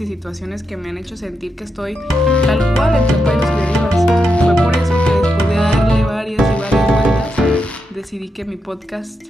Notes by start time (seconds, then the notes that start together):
1.95 D5 D6
2.10 D2 C5 C6, high bongo, high conga, high timbale, long guiro
2.26 C4 C5 C6, high bongo, high conga
2.43 C5 C6, high bongo, high conga, high timbale, low timbale, short guiro
2.59 A1 F4 D5 F5 D6 F6, high bongo, high conga, short guiro
2.76 E5 E6, high bongo, high conga, low conga, high timbale, long guiro
2.93 A3 A4 C5 A5 C6, high bongo, high conga
3.09 D2, high bongo, low bongo, high conga, high timbale, low timbale, short guiro
3.25 A#3 A#4 D5 A#5 D6, high conga, short guiro
3.42 F3 F4 F5, high bongo, high conga, high timbale, long guiro
3.59 D5 D6, high bongo, high conga
3.74 A3 A4 A5, high bongo, high conga, high timbale, low timbale, short guiro
3.91 F2 F4 F5, high bongo, high conga, high timbale, short guiro
4.08 A#3 F4 A#4 F5 A#5, high bongo, high conga, long guiro
4.24 A3 A4 A5, high bongo, high conga, high timbale
4.40 E2, high bongo, low bongo, high conga, low timbale, short guiro
4.57 E4 D5 E5 D6 E6, high conga, high timbale, short guiro
4.74 B4 B5, high bongo, high timbale, long guiro
4.90 B3 B4 B5, high bongo, high conga
5.06 B4 B5, high bongo, high conga, high timbale, low timbale, short guiro
5.22 E2 E4 D5 E5 D6 E6, high bongo, high conga, short guiro
5.40 high bongo, high conga, low conga, high timbale, long guiro
5.56 G#3 G#4 G#5, high bongo, high conga
5.72 A1 E5 E6, high bongo, low bongo, high conga, high timbale, low timbale, short guiro
5.89 A3 A4 C#5 A5 C#6, high conga, short guiro
6.38 A1 G4 A4 C#5 E5 G5 A5, low bongo, high conga, high timbale, long guiro
6.72 A1 G4 A4 C#5 E5 G5 A5, low bongo, high conga, high timbale, long guiro
6.88 A1 G4 A4 C#5 E5 G5 A5, low bongo, high conga, high timbale, long guiro
7.05 A1 G4 A4 C#5 E5 G5 A5, low bongo, high conga, high timbale, long guiro
7.37 D2 D3 A3 C4 D4 E4 F4 A4, low bongo, low conga, low timbale, long guiro